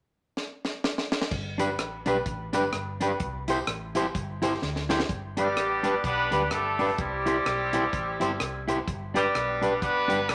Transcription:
0.37 snare
0.65 snare
0.84 snare
0.98 snare
1.12 snare
1.22 snare
1.31 fingered electric bass G1, kick, crash
1.58 clean electric guitar D4 G4 B4, honky-tonk piano D4 G4 B4, closed hi-hat, tambourine
1.79 fingered electric bass A1, cross-stick, closed hi-hat
2.06 fingered electric bass B1, honky-tonk piano D4 G4 B4, clean electric guitar D4 G4 B4, closed hi-hat, tambourine
2.26 fingered electric bass A1, kick, closed hi-hat
2.53 fingered electric bass G1, clean electric guitar D4 G4 B4, honky-tonk piano D4 G4 B4, closed hi-hat, tambourine
2.73 fingered electric bass G1, cross-stick, closed hi-hat
3.00 clean electric guitar D4 G4 B4, honky-tonk piano D4 G4 B4, closed hi-hat, tambourine
3.20 fingered electric bass C2, kick, closed hi-hat
3.48 clean electric guitar E4 G4 C5, honky-tonk piano E4 G4 C5, closed hi-hat, tambourine
3.67 fingered electric bass A1, cross-stick, closed hi-hat
3.95 clean electric guitar E4 G4 C5, honky-tonk piano E4 G4 C5, closed hi-hat, tambourine
4.15 fingered electric bass G1, kick, closed hi-hat
4.42 clean electric guitar E4 G4 C5, honky-tonk piano E4 G4 C5, closed hi-hat, tambourine
4.62 fingered electric bass D2, snare
4.76 snare
4.89 clean electric guitar E4 G4 C5, honky-tonk piano E4 G4 C5, snare, tambourine
5.00 snare
5.09 fingered electric bass G1, kick, closed hi-hat
5.37 horn section G3 B3 D4 G4, clean electric guitar D4 G4 B4, closed hi-hat
5.56 fingered electric bass A1, cross-stick, closed hi-hat
5.83 clean electric guitar D4 G4 B4, closed hi-hat
6.04 fingered electric bass B1, horn section B3 D4 G4 B4, kick, closed hi-hat
6.31 fingered electric bass D2, clean electric guitar D4 G4 B4, closed hi-hat
6.51 fingered electric bass G1, horn section A3 D4 A4, cross-stick, closed hi-hat
6.79 clean electric guitar D4 G4 B4, open hi-hat
6.98 fingered electric bass C2, horn section G3 C4 E4 G4, kick, closed hi-hat
7.26 clean electric guitar E4 G4 C5, closed hi-hat
7.46 fingered electric bass B1, cross-stick, closed hi-hat
7.73 clean electric guitar E4 G4 C5, closed hi-hat
7.93 fingered electric bass A1, kick, closed hi-hat
8.20 fingered electric bass G1, clean electric guitar E4 G4 C5, closed hi-hat
8.40 fingered electric bass C2, cross-stick, closed hi-hat
8.68 clean electric guitar E4 G4 C5, closed hi-hat
8.88 fingered electric bass G1, kick, closed hi-hat
9.14 horn section G3 B3 D4 G4, clean electric guitar D4 G4 B4, closed hi-hat
9.35 fingered electric bass B1, cross-stick, closed hi-hat
9.61 clean electric guitar D4 G4 B4, closed hi-hat
9.82 fingered electric bass A1, horn section B3 D4 G4 B4, kick, closed hi-hat
10.08 fingered electric bass G1, clean electric guitar D4 G4 B4, closed hi-hat
10.29 fingered electric bass B1, horn section G3 B3 D4 G4, cross-stick, closed hi-hat

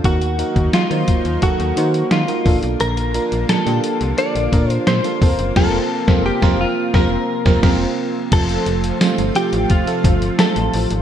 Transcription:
0.04 fm bass D#2, analog synth pad D#3 F#3 A#3 D#4, fm electric piano A#3 D#4 F#4 A#4, clean electric guitar F#4, kick, closed hi-hat
0.22 closed hi-hat
0.38 fm electric piano A#3 D#4 F#4 A#4, closed hi-hat
0.56 fm bass D#2, kick, closed hi-hat
0.73 fm bass D#3, clean electric guitar F4, snare, closed hi-hat
0.90 fm bass D#3, fm electric piano F#3 A#3 D#4 C5, closed hi-hat
1.08 kick, closed hi-hat
1.25 fm bass D#2, closed hi-hat
1.42 fm electric piano A#3 D#4 F#4 A4, clean electric guitar F#4, kick, closed hi-hat
1.60 fm bass D#2, closed hi-hat
1.76 fm bass D#3, fm electric piano A#3 D#4 F#4 C5, closed hi-hat
1.94 closed hi-hat
2.11 fm bass D#3, clean electric guitar F4, snare, closed hi-hat
2.28 fm electric piano A#3 D#4 F#4 A#4, closed hi-hat
2.45 fm bass A#1, analog synth pad D3 F3 F4, fm electric piano A#3 D4 F4 A4, kick, open hi-hat
2.63 fm bass B1, closed hi-hat
2.80 fm bass A#1, clean electric guitar A#4, closed hi-hat
2.97 closed hi-hat
3.14 fm electric piano A#3 D4 F4 A#4, closed hi-hat
3.32 fm bass A#1, closed hi-hat
3.49 fm bass A#2, clean electric guitar A4, snare, closed hi-hat
3.66 fm bass A#2, fm electric piano A#3 D4 F4 G4, closed hi-hat
3.84 closed hi-hat
4.01 fm bass C2, closed hi-hat
4.18 fm electric piano A#3 D4 F4 A4, clean electric guitar D5, closed hi-hat
4.35 fm bass A#1, closed hi-hat
4.52 fm bass A#2, fm electric piano A#3 D4 F4 A#4, kick, closed hi-hat
4.70 clean electric guitar C5, closed hi-hat
4.87 fm bass A#2, clean electric guitar C5, snare, closed hi-hat
5.04 fm electric piano A#3 D4 F4 A4, closed hi-hat
5.21 fm bass F1, analog synth pad C3 F3, fm electric piano A#3 C4 F4 A4, kick, open hi-hat
5.29 fm electric piano A#4
5.39 fm bass F#1, closed hi-hat
5.56 fm bass F1, fm electric piano A#3 C4 F4, analog polysynth C4 F4 A#4, clean electric guitar A4, kick, snare, crash
5.63 fm electric piano A#4
6.07 fm bass F1, fm electric piano A#3 C4 F4, analog polysynth C4 F4 A#4, kick, snare
6.26 clean electric guitar G4
6.42 fm bass F1, fm electric piano A#3 C4 F4 A#4, analog polysynth C4 F4 A#4, kick, snare
6.61 clean electric guitar F4
6.94 fm bass F1, fm electric piano A#3 C4 F4 A#4, analog polysynth C4 F4 A#4, clean electric guitar A#4, kick, snare
7.45 fm bass F1, fm electric piano A#3 C4 F4 A#4, analog polysynth C4 F4 A#4, kick, snare
7.62 fm bass F1, fm electric piano A#3 C4 F4 A#4, analog polysynth C4 F4 A#4, kick, snare, crash
8.32 fm bass F1, analog synth pad C3 F3 A3 F4, fm electric piano F3 A3 C4 F4 A4, analog polysynth F4 A4 C5, clean electric guitar A4, kick, closed hi-hat, crash
8.49 closed hi-hat
8.66 fm bass F1, closed hi-hat
8.84 closed hi-hat
9.00 fm electric piano F3 A3 C4 F4 C5, snare, closed hi-hat, tambourine
9.18 fm bass G1, closed hi-hat
9.35 fm electric piano F3 A3 C4 F4 G4, clean electric guitar G4, closed hi-hat
9.53 fm bass A1, closed hi-hat
9.70 clean electric guitar F4, kick, closed hi-hat
9.86 fm electric piano F3 A3 C4 F4 A4, closed hi-hat
10.04 fm bass G1, kick, closed hi-hat
10.22 closed hi-hat
10.38 fm electric piano F3 A3 C4 F4 A4, clean electric guitar A4, snare, closed hi-hat, tambourine
10.56 fm bass A1, closed hi-hat
10.74 fm bass A1, open hi-hat
10.91 fm bass G#1, closed hi-hat

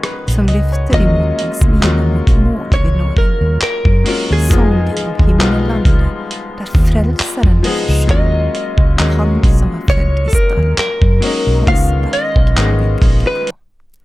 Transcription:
Already playing: grand piano D#3 G#3 B3 C#4 F#4 G#4
0.03 grand piano B4, cross-stick, closed hi-hat
0.28 fingered electric bass A#1, closed hi-hat
0.48 fingered electric bass C#2, grand piano D#5, closed hi-hat
0.72 grand piano C#5
0.91 fingered electric bass D#2, grand piano F#3 G#3 A#3 C#4, clean electric guitar D#5, kick, closed hi-hat
0.95 grand piano F4
1.39 closed hi-hat
1.61 fingered electric bass C#2, kick
1.80 fingered electric bass D#2, grand piano F#3 G#3 A#3 C#4, clap, closed hi-hat
1.85 grand piano F4
2.27 fingered electric bass B1, kick, closed hi-hat
2.72 fingered electric bass C#2, clean electric guitar C#5, kick, closed hi-hat
3.17 clean electric guitar A#4, kick
3.41 fingered electric bass D#2
3.61 clean electric guitar A#4, muted fingered electric bass stroke, clap, closed hi-hat
3.85 fingered electric bass F#2, kick
4.04 grand piano F#3 G#3 A#3 C#4, open hi-hat
4.08 grand piano F4
4.31 fingered electric bass D#2, clean electric guitar G#4
4.49 fingered electric bass F2, grand piano F3 G#3 B3 D#4, kick, closed hi-hat
4.53 grand piano F4
4.97 closed hi-hat
5.19 fingered electric bass D#2, kick
5.38 fingered electric bass B1, grand piano F3 G3 B3 D#4, clap, closed hi-hat
5.43 grand piano G#3 F4
5.85 fingered electric bass C#2, kick, closed hi-hat
6.31 closed hi-hat
6.75 fingered electric bass D#2, kick
7.20 muted fingered electric bass stroke, clap, closed hi-hat
7.43 fingered electric bass F2, kick
7.63 grand piano F3 G#3 B3 D#4, open hi-hat
7.67 grand piano G#4
7.89 fingered electric bass C#2
8.07 fingered electric bass D#2, grand piano F#3 G#3 A#3 C#4, clean electric guitar D#5, kick, closed hi-hat
8.11 grand piano F4
8.55 closed hi-hat
8.78 fingered electric bass C#2, kick
8.97 fingered electric bass D#2, grand piano F#3 G#3 A#3 C#4, clap, closed hi-hat
9.01 grand piano G#4
9.44 fingered electric bass B1, kick, closed hi-hat
9.88 fingered electric bass C#2, clean electric guitar C#5, kick, closed hi-hat
10.28 clean electric guitar A4
10.33 clean electric guitar A#4, kick
10.57 fingered electric bass D#2
10.78 clean electric guitar A#4, muted fingered electric bass stroke, clap, closed hi-hat
11.02 fingered electric bass F#2, kick
11.21 grand piano F#3 G#3 A#3 C#4, open hi-hat
11.25 grand piano D#4
11.47 fingered electric bass B1
11.66 fingered electric bass C#2, grand piano D#3 G#3 B3 C#4, clean electric guitar F5, kick, closed hi-hat
11.70 grand piano F4
12.13 clean electric guitar D#5, closed hi-hat
12.36 fingered electric bass B1, kick
12.55 fingered electric bass G#1, grand piano D#3 G#3 B3 C#4, clap, closed hi-hat
12.59 grand piano G#4
13.02 fingered electric bass A#1, kick, open hi-hat
13.27 clean electric guitar B4
13.47 closed hi-hat

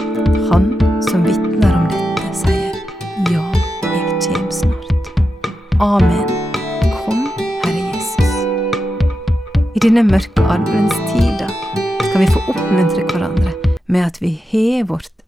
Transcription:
Already playing: nylon-string guitar A3 D4 E4 A4
0.15 nylon-string guitar A3 D4 E4 A4
0.26 kick
0.53 kick
0.79 nylon-string guitar A3 D4 E4 A4, kick
1.07 cross-stick
1.24 nylon-string guitar D3 F#3 A3 D4 E4 A4
1.62 nylon-string guitar A2 E3 G3 C4 E4 A4, kick
1.92 steel-string acoustic guitar G4
2.17 steel-string acoustic guitar E4, cross-stick
2.44 nylon-string guitar A2 E3 G3, steel-string acoustic guitar G4, kick
2.73 steel-string acoustic guitar A4
2.88 cross-stick
2.99 nylon-string guitar A2 E3 G3, steel-string acoustic guitar G4
3.26 nylon-string guitar A2 E3 G3, steel-string acoustic guitar G4, cross-stick
3.54 nylon-string guitar E3 G3, steel-string acoustic guitar A4, kick
3.82 nylon-string guitar E3 G3 D4 E4 B4, steel-string acoustic guitar B4
4.35 cross-stick
4.63 nylon-string guitar E3 G3, kick
4.90 kick
5.06 cross-stick
5.17 nylon-string guitar E3 G3, kick
5.44 nylon-string guitar E3 G3, cross-stick
5.72 nylon-string guitar E3 G3, kick
6.00 nylon-string guitar D3 A3 E4 F#4 A4, kick
6.28 steel-string acoustic guitar F#4
6.54 steel-string acoustic guitar E4, cross-stick
6.82 nylon-string guitar D3 A3, steel-string acoustic guitar G4, kick
7.11 steel-string acoustic guitar A4
7.26 cross-stick
7.36 nylon-string guitar D3 A3, steel-string acoustic guitar G4
7.63 nylon-string guitar D3 A3, steel-string acoustic guitar G4, cross-stick
7.91 nylon-string guitar D3 A3, steel-string acoustic guitar A4
8.18 nylon-string guitar G3 D4 F#4 B4, steel-string acoustic guitar B4, kick
8.73 cross-stick
9.00 nylon-string guitar G3 D4, kick
9.28 kick
9.54 nylon-string guitar G3 D4, kick
9.82 nylon-string guitar G3 D4, cross-stick
10.09 nylon-string guitar G3 D4, kick
10.36 nylon-string guitar A2 E3 G3 C4 E4 A4, kick
10.66 steel-string acoustic guitar G4
10.91 steel-string acoustic guitar E4, cross-stick
11.18 nylon-string guitar A2 E3 G3, steel-string acoustic guitar G4, kick
11.48 steel-string acoustic guitar A4
11.62 cross-stick
11.72 nylon-string guitar A2 E3 G3
11.76 steel-string acoustic guitar G4
11.99 nylon-string guitar A2 E3 G3, steel-string acoustic guitar G4, cross-stick
12.26 nylon-string guitar E3 G3, steel-string acoustic guitar A4, kick
12.54 nylon-string guitar E3 G3 D4 E4 B4, steel-string acoustic guitar B4
13.09 cross-stick
13.35 nylon-string guitar E3 G3, kick
13.64 kick

